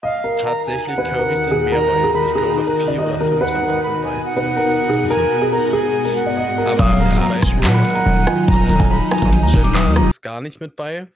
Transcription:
<<
  \new Staff \with { instrumentName = "Flute" } { \time 4/4 \key ees \minor \tempo 4 = 142 f''4 bes''8 aes''8 ges''2 | bes''4 ces'''8 bes''8 r2 | fis''4 b''8 aes''8 fis''2 | aes''4 bes''8 aes''4 ges''4. |
f''4 bes''8 aes''8 ges''2 | bes''4 ces'''8 bes''8 r2 | }
  \new Staff \with { instrumentName = "Grand piano" } { \time 4/4 \key ees \minor ees''8 bes'4.~ bes'16 ces''8 bes'8. aes'8 | bes'8. aes'16 bes'8 aes'8. bes'8 d''16 ees''8 bes'8 | b'8 bes'4.~ bes'16 b'8 bes'8. aes'8 | bes'8. aes'16 bes'8 aes'8. bes'8 d''16 ees''8 bes'8 |
ees'''8 bes''4.~ bes''16 ces'''8 bes''8. aes''8 | bes''8. aes''16 bes''8 aes''8. bes''8 d'''16 ees'''8 bes''8 | }
  \new Staff \with { instrumentName = "Ambient pad" } { \time 4/4 \key ees \minor << { ges'1~ | ges'1 | fis'1~ | fis'1 |
ees''1~ | ees''1 | } \\ { <ees, ees ees'>1~ | <ees, ees ees'>1 | <b, b dis'>1 | <aes, aes>1 |
<ees ges ees'>1~ | <ees ges ees'>1 | } >> }
  \new Staff \with { instrumentName = "Synth keys" } { \clef bass \time 4/4 \key ees \minor r1 | r1 | r1 | r1 |
ges4 ges4 ges4 ges8 f'8 | ges4 ges4 ges4 ges8 f'8 | }
  \new Staff \with { instrumentName = "808-style bass" } { \clef bass \time 4/4 \key ees \minor r1 | r1 | r1 | r1 |
ees,,4 r8 ees,,8 bes,8 r8 ees,,8 r8 | ees,,8 ees,,16 ees,,8 r8 bes,,8 ees,16 ees,,8. ees,16. ees,,16. | }
  \new DrumStaff \with { instrumentName = "Drums" } \drummode { \time 4/4 r4 r4 r4 r4 | r4 r4 r4 r4 | r4 r4 r4 r4 | r4 r4 r4 r4 |
<cymc hh bd>8. hh16 r8 <hh bd ss>8 <hc hh>8 hh32 hh32 hh32 hh32 r8 <hh ss>8 | <hh bd>8 hh16 <hh bd>16 r8 <hh ss>16 bd16 hh8 bd16 hh16 hc8 <hh ss>8 | }
>>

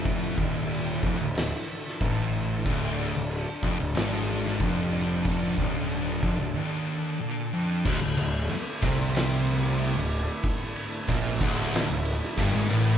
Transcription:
<<
  \new Staff \with { instrumentName = "String machine" } { \time 4/4 \key d \minor \tempo 4 = 93 << { e'1 | d'1~ | d'1 | e'1~ |
e'1 | } \\ { <d a'>1~ | <d a'>1~ | <d a'>1 | <d a>1~ |
<d a>1 | } >> }
  \new Staff \with { instrumentName = "Distorted electric guitar" } { \clef bass \time 4/4 \key d \minor f,8 ees,4 f,16 d,8 r8. a,4 | d,8. d,8 r16 f,16 d,16 gis,4 f,4~ | f,8 ees,4 f,16 d,16 ees,4 bes,8 f,8 | d,16 d,16 d,8 r8 c4.~ c16 d,8 r16 |
r4 bes,8 d,8. d,8 r16 g,16 gis,16 a,8 | }
  \new Staff \with { instrumentName = "Distorted electric guitar" } { \clef bass \time 4/4 \key d \minor f,8 ees,4 f,16 d,8 r8. a,4 | d,8. d,8 r16 f,16 d,16 gis,4 f,4~ | f,8 ees,4 f,16 d,16 ees,4 bes,8 f,8 | d,16 d,16 d,8 r8 c4.~ c16 d,8 r16 |
r4 bes,8 d,8. d,8 r16 g,16 gis,16 a,8 | }
  \new Staff \with { instrumentName = "Distorted electric guitar" } { \clef bass \time 4/4 \key d \minor r1 | r1 | r1 | d,16 d,16 d,8 r8 c4.~ c16 d,8 r16 |
r4 bes,8 d,8. d,8 r16 g,16 gis,16 a,8 | }
  \new Staff \with { instrumentName = "Picked electric bass" } { \clef bass \time 4/4 \key d \minor f,,8 ees,,4 f,,16 d,,8 r8. a,,4 | d,,8. d,,8 r16 f,,16 d,,16 gis,,4 f,,4~ | f,,8 ees,,4 f,,16 d,,16 r2 | d,,16 d,,16 d,,8 r8 c,4.~ c,16 d,,8 r16 |
r4 bes,,8 d,,8. d,,8 r16 g,,16 gis,,16 a,,8 | }
  \new DrumStaff \with { instrumentName = "Drums" } \drummode { \time 4/4 <cymc bd>8 <cymc bd>8 cymc8 <cymc bd>8 <cymc sn>8 cymc16 sn16 <cymc bd>8 cymc8 | <cymc bd>8 cymc8 cymc8 <cymc bd>8 <cymc sn>8 cymc16 sn16 <cymc bd>8 cymc8 | <cymc bd>8 <cymc bd>8 cymc8 <cymc bd>8 r4 r4 | <cymc bd>8 cymr8 cymr8 <bd cymr>8 <cymr sn>8 cymr8 cymr8 cymr8 |
<bd cymr>8 cymr8 <bd cymr>8 <bd cymr>8 <cymr sn>8 cymr16 sn16 <bd cymr>8 cymr8 | }
>>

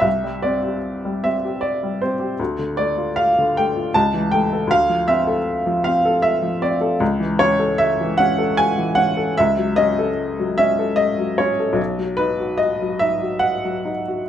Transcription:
\new Staff \with { instrumentName = "Upright piano" } { \time 3/4 \key d \dorian \tempo 4 = 77 << { e''8 d''4 e''8 d''8 c''8 | r8 d''8 f''8 g''8 a''8 g''8 | f''8 e''4 f''8 e''8 d''8 | \key b \mixolydian r8 cis''8 e''8 fis''8 gis''8 fis''8 |
e''8 dis''4 e''8 dis''8 cis''8 | r8 b'8 dis''8 e''8 fis''4 | } \\ { c,16 g16 c'16 g'8 g16 c'16 g'8 g16 c'16 g'16 | d,16 d16 a16 f'8 d16 a16 f'16 cis,16 e16 a16 a'16 | d,16 f16 c'16 a'8 f16 c'16 a'8 f16 c'16 a'16 | cis,16 e16 cis'16 a'8 e16 cis'16 a'8 e16 cis'16 a'16 |
cis,16 fis16 cis'16 a'8 fis16 cis'16 a'8 fis16 cis'16 a'16 | b,,16 fis16 dis'16 fis'8 fis16 dis'16 fis'8 fis16 dis'16 fis'16 | } >> }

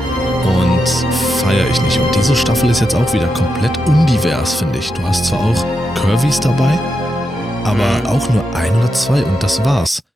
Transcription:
<<
  \new Staff \with { instrumentName = "Violin section" } { \time 12/8 \key c \phrygian \tempo 4. = 49 c'''8 bes''4 c'''4. g''4 aes''8 g''8 r4 | aes''4 bes''8 aes''4. g''4 f''8 e''4. | }
  \new Staff \with { instrumentName = "Violin section" } { \time 12/8 \key c \phrygian <g' c''>8 <g' c''>4. <g' c''>4. <g' c''>4. <g' c''>4 | r8 <f' c''>4. <f' c''>4 <f' bes'>8 <f' bes'>4 <bes' des''>8 <bes' des''>4 | }
  \new Staff \with { instrumentName = "Viola section" } { \time 12/8 \key c \phrygian <bes c'>8 <bes c'>4. <bes c'>4. <bes c'>4. <bes c'>4 | r8 <aes c'>4. <aes c'>4 <bes des'>8 <bes des'>4 <g c'>8 <g c'>4 | }
  \new Staff \with { instrumentName = "Cello section" } { \clef bass \time 12/8 \key c \phrygian e,4. e,4. e,4. e,4. | f,4. f,4. bes,4. c4. | }
  \new Staff \with { instrumentName = "Double bass section" } { \clef bass \time 12/8 \key c \phrygian e,,4. e,,4. e,,4. e,,4. | f,,4. f,,4. bes,,4. c,4. | }
>>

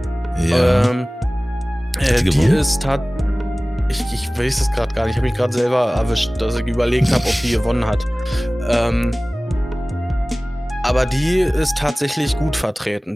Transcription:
<<
  \new Staff \with { instrumentName = "Soft synth lead" } { \time 4/4 \key f \minor \tempo 4 = 76 f''4. aes''2 fes''16 ees''16 | f''4 g''8 aes''2 f''16 ees''16~ | ees''8. f''8. c''2 f''16 ees''16 | f''4. aes''2 f''16 ees''16 | }
  \new Staff \with { instrumentName = "Grand piano" } { \time 4/4 \key f \minor <bes, bes ees' aes'>2. <ges des' fes' a'>4 | <aes, g aes ees'>2.~ <aes, g aes ees'>8 <bes, bes des' aes'>8~ | <bes, bes des' aes'>2~ <bes, bes des' aes'>8 <bes, bes des' f'>4. | <f c' ees' aes'>2.~ <f c' ees' aes'>8 <bes, bes ees' aes'>8 | }
  \new Staff \with { instrumentName = "808-style bass" } { \clef bass \time 4/4 \key f \minor bes,,8 bes,16 bes,,16 r8 bes,,4 ges,,8. ges,,8. | aes,,8 aes,,16 aes,,8 ees,16 aes,,16 aes,,8 ees,16 aes,8 r8 bes,,8 | bes,,4. bes,,8 bes,,8 bes,,8. bes,,8 bes,16 | f,,8 f,16 f,,4 f,,8. f,,8 r8 bes,,8 | }
  \new DrumStaff \with { instrumentName = "Drums" } \drummode { \time 4/4 hh16 ss16 hh8 <hh sn>8 <hh bd>8 hh8 <hh bd>8 <hh sn>16 bd16 hh8 | <hh bd>16 ss16 hh16 bd16 <hh sn>8 hh16 bd16 hh8 <hh bd>8 <hh sn>8 <hh bd>8 | hh16 ss16 hh8 <hh sn>8 <hh bd>16 ss16 \tuplet 3/2 { <hh bd>16 hh16 hh16 <hh bd>16 r16 r16 } <hh sn>16 bd16 <hho sn>8 | <hh bd>16 ss16 hh16 bd16 <hh sn>8 hh16 bd16 hh8 <hh bd>8 <hh sn>8 <hh bd>8 | }
>>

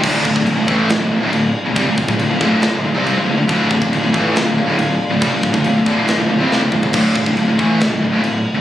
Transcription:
<<
  \new Staff \with { instrumentName = "String section" } { \time 4/4 \key d \minor \tempo 4 = 139 <a d' f' d'' f''>1~ | <a d' f' d'' f''>1~ | <a d' f' d'' f''>1~ | <a d' f' d'' f''>1~ |
<a d' f' d'' f''>1 | }
  \new Staff \with { instrumentName = "Distorted electric guitar" } { \clef bass \time 4/4 \key d \minor <d, a, d>8 <d, a,>16 <d, a,>16 <d, a,>16 <d, a,>16 <a, e a>8 <d, a,>16 <d, a,>16 <d, a,>16 <d, a,>16 <d, a,>8 r16 <d, a,>16 | <c g>16 <d, a,>8 <d, a,>16 <d, a,>16 <d, a,>16 <d, a, d>8 r16 <d, a,>16 <d, a,>16 <c g c'>8 <d, a,>16 <d, a,>16 <d, a,>16 | <d, a, d>8 <d, a,>16 <d, a,>16 <d, a,>16 <d, a,>16 <a, e a>8 <d, a,>16 <d, a,>16 <d, a,>16 <d, a,>16 <d, a,>8 r16 <d, a,>16 | <c g>16 <d, a,>8 <d, a,>16 <d, a,>16 <d, a,>16 <d, a, d>8 r16 <d, a,>16 <d, a,>16 <c g c'>8 <d, a,>16 <d, a,>16 <d, a,>16 |
<d, a, d>8 <d, a,>16 <d, a,>16 <d, a,>16 <d, a,>16 <a, e a>8 <d, a,>16 <d, a,>16 <d, a,>16 <d, a,>16 <d, a,>8 r16 <d, a,>16 | }
  \new Staff \with { instrumentName = "Distorted electric guitar" } { \clef bass \time 4/4 \key d \minor <d, a, d>8 <d, a,>16 <d, a,>16 <d, a,>16 <d, a,>16 <a, e a>8 <d, a,>16 <d, a,>16 <d, a,>16 <d, a,>16 <d, a,>8 r16 <d, a,>16 | <c g>16 <d, a,>8 <d, a,>16 <d, a,>16 <d, a,>16 <d, a, d>8 r16 <d, a,>16 <d, a,>16 <c g c'>8 <d, a,>16 <d, a,>16 <d, a,>16 | <d, a, d>8 <d, a,>16 <d, a,>16 <d, a,>16 <d, a,>16 <a, e a>8 <d, a,>16 <d, a,>16 <d, a,>16 <d, a,>16 <d, a,>8 r16 <d, a,>16 | <c g>16 <d, a,>8 <d, a,>16 <d, a,>16 <d, a,>16 <d, a, d>8 r16 <d, a,>16 <d, a,>16 <c g c'>8 <d, a,>16 <d, a,>16 <d, a,>16 |
<d, a, d>8 <d, a,>16 <d, a,>16 <d, a,>16 <d, a,>16 <a, e a>8 <d, a,>16 <d, a,>16 <d, a,>16 <d, a,>16 <d, a,>8 r16 <d, a,>16 | }
  \new Staff \with { instrumentName = "Distorted electric guitar" } { \clef bass \time 4/4 \key d \minor <d, a, d>8 <d, a,>16 <d, a,>16 <d, a,>16 <d, a,>16 <a, e a>8 <d, a,>16 <d, a,>16 <d, a,>16 <d, a,>16 <d, a,>8 r16 <d, a,>16 | <c g>16 <d, a,>8 <d, a,>16 <d, a,>16 <d, a,>16 <d, a, d>8 r16 <d, a,>16 <d, a,>16 <c g c'>8 <d, a,>16 <d, a,>16 <d, a,>16 | <d, a, d>8 <d, a,>16 <d, a,>16 <d, a,>16 <d, a,>16 <a, e a>8 <d, a,>16 <d, a,>16 <d, a,>16 <d, a,>16 <d, a,>8 r16 <d, a,>16 | <c g>16 <d, a,>8 <d, a,>16 <d, a,>16 <d, a,>16 <d, a, d>8 r16 <d, a,>16 <d, a,>16 <c g c'>8 <d, a,>16 <d, a,>16 <d, a,>16 |
<d, a, d>8 <d, a,>16 <d, a,>16 <d, a,>16 <d, a,>16 <a, e a>8 <d, a,>16 <d, a,>16 <d, a,>16 <d, a,>16 <d, a,>8 r16 <d, a,>16 | }
  \new Staff \with { instrumentName = "Picked electric bass" } { \clef bass \time 4/4 \key d \minor d,,8 d,,16 d,,16 d,,16 d,,16 a,,8 d,,16 d,,16 d,,16 d,,16 d,,8 r16 d,,16 | c,16 d,,8 d,,16 d,,16 d,,16 d,,8 r16 d,,16 d,,16 c,8 d,,16 d,,16 d,,16 | d,,8 d,,16 d,,16 d,,16 d,,16 a,,8 d,,16 d,,16 d,,16 d,,16 d,,8 r16 d,,16 | c,16 d,,8 d,,16 d,,16 d,,16 d,,8 r16 d,,16 d,,16 c,8 d,,16 d,,16 d,,16 |
d,,8 d,,16 d,,16 d,,16 d,,16 a,,8 d,,16 d,,16 d,,16 d,,16 d,,8 r16 d,,16 | }
  \new DrumStaff \with { instrumentName = "Drums" } \drummode { \time 4/4 <cymc bd>8 bd16 bd16 cymc8 bd8 <cymc sn>4 cymc4 | <cymc bd>8 bd16 bd16 cymc8 bd8 <cymc sn>4 cymc4 | <cymc bd>8 bd16 bd16 cymc8 bd8 <cymc sn>4 cymc4 | <cymc bd>8 bd16 bd16 cymc8 bd8 <cymc sn>4 sn16 tommh16 toml16 tomfh16 |
<cymc bd>8 bd16 bd16 cymc8 bd8 <cymc sn>4 cymc4 | }
>>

